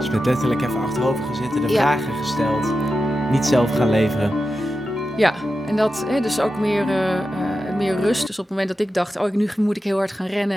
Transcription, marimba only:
Already playing: F#4
0.41 D4
0.68 E4
0.96 F#4
1.52 D4
1.81 F#4
2.36 D4
2.63 E4
2.91 F#4
3.47 D4
3.76 F#4
4.32 D4
4.58 E4
4.86 F#4
5.41 D4
5.97 F#4
6.25 D4
6.81 C4
7.09 D4
7.37 D4
7.92 F#4
8.21 D4

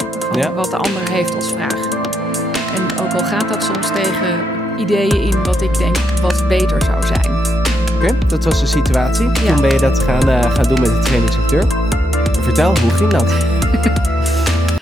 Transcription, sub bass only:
5.11 A1
5.96 C2
6.81 A1
7.66 A#1
8.51 A1
9.36 C2
10.22 A1
11.07 A1
11.92 D2
12.77 F2
13.62 D2
14.47 E2

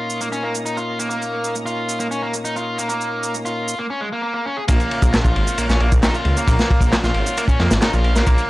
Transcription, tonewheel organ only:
Already playing: A#2 A#3 C#4 D#4 A#5
4.68 A#3 C#4 F4

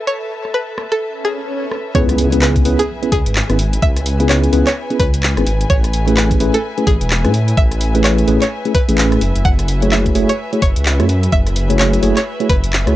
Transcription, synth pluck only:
0.07 C#5
0.54 B4
0.92 A4
1.25 G#4
1.95 C#5
2.42 B4
2.79 G#4
3.12 G#4
3.82 E5
4.29 C#5
4.67 C#5
5.00 B4
5.70 C#5
6.17 B4
6.54 A4
6.87 G#4
7.57 E5
8.04 C#5
8.42 C#5
8.75 B4
9.45 F#5
9.92 E5
10.29 C#5
10.62 C#5
11.32 E5
11.79 C#5
12.17 C#5
12.49 B4

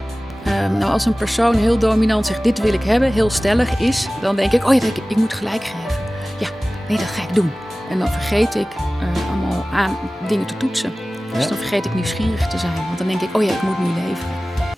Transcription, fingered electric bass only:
Already playing: C2
0.45 G2
0.80 C2
1.54 C2
2.63 C2
3.72 G1
4.44 G1
5.89 G1
6.62 G1
8.07 D2
8.79 D2
12.41 F2
14.21 F2
14.58 F2

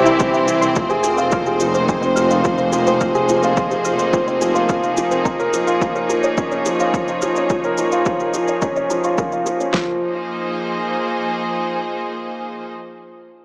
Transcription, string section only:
Already playing: C4 E4 G4 C5
0.76 A#3
1.29 D#4
1.77 G#4
6.03 C#5
9.75 F3
9.83 A#3
9.93 D#4
10.01 G#4
10.09 C5

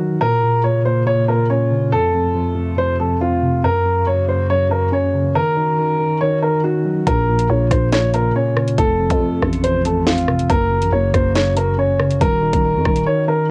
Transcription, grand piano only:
Already playing: F#4
0.21 A#4
0.64 C#5
0.85 C5
1.07 C#5
1.28 A#4
1.50 C#5
1.92 A4
2.78 C5
3.00 A4
3.21 F4
3.64 A#4
4.07 C#5
4.28 C5
4.50 C#5
4.71 A#4
4.93 C#5
5.35 A#4
6.21 C#5
6.42 A#4
6.64 F#4
7.07 A#4
7.50 C#5
7.71 C5
7.93 C#5
8.14 A#4
8.36 C#5
8.78 A4
9.64 C5
9.85 A4
10.07 F4
10.50 A#4
10.92 C#5
11.14 C5
11.35 C#5
11.57 A#4
11.79 C#5
12.21 A#4
13.06 C#5
13.28 A#4

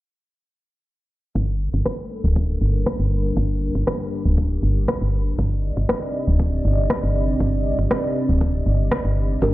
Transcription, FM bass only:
1.35 G1
1.74 G1
2.24 D1
2.61 G1
3.00 G1
3.37 G1
3.75 G1
4.26 D1
4.63 G1
5.01 G1
5.39 G1
5.77 G1
6.28 D1
6.65 G1
7.03 G1
7.40 G1
7.79 G1
8.29 D1
8.66 G1
9.05 G1
9.42 G1

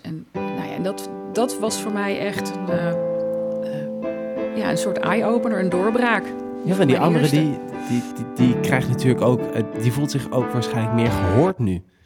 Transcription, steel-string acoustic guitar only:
0.34 G3 D4 G4 B4
1.34 D4 G4 B4
1.67 G3 D4 G4 B4
2.35 G3 D4 G4 B4
2.68 A2 E3 A3 C4 E4 C5
4.02 A3 C4 E4 C5
4.36 A3 C4 E4 C5
5.03 A3 C4 E4 C5
5.71 B3 D4 G4 B4
6.71 D4 G4 B4
7.04 B3 D4 G4 B4
7.72 B3 D4 G4 B4
8.38 D3 F#3 A3 D4 E4 A4
9.38 A3 D4 E4 A4
9.72 A3 D4 E4 A4
10.39 A3 D4 E4 A4
11.07 G3 D4 G4 B4
11.24 D4 G4 B4

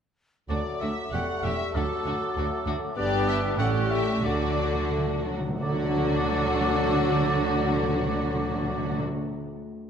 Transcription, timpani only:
0.51 D3
1.75 D3
4.24 D3
4.33 D3
4.40 D3
4.57 D3
4.73 D3
4.82 D3
4.90 D3
4.98 D3
5.07 D3
5.16 D3
5.25 D3
5.33 D3
5.40 D3
5.49 D3
5.62 D3
5.69 D3
5.76 D3
5.83 D3
5.90 D3
5.97 D3
6.04 D3
6.11 D3
6.26 D3
6.33 D3
6.40 D3
6.47 D3
6.53 D3
6.61 D3
6.67 D3
6.75 D3
6.82 D3
6.89 D3
6.95 D3
7.02 D3
7.08 D3
7.15 D3
7.22 D3
7.29 D3
7.36 D3
7.42 D3
7.49 D3
7.55 D3
7.62 D3
7.70 D3
7.76 D3
7.83 D3
7.88 D3
7.95 D3
8.01 D3
8.09 D3
8.15 D3
8.22 D3
8.29 D3
8.36 D3
8.42 D3
8.49 D3
8.56 D3
8.63 D3
8.70 D3
8.78 D3
8.85 D3
8.91 D3
8.99 D3

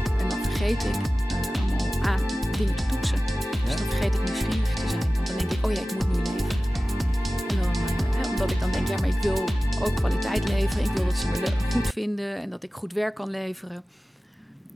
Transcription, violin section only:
Already playing: A#3 F4 A5
2.04 G4 C5
6.01 A#3 F4 A5
9.98 G4 C5

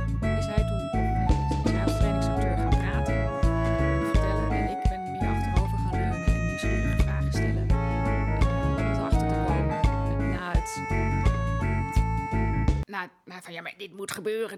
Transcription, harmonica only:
0.23 E5
0.93 F#5
1.28 A5
1.64 E5
2.36 F#5
2.72 G#5
3.07 E5
3.29 C#5
4.50 F#5
5.21 G#5
5.57 A5
5.91 F#5
6.13 D#5
7.70 A4
8.42 C#5
8.78 E5
9.14 F#5
9.49 G#5
9.71 A5
10.56 A4
11.26 C#5
11.61 A4

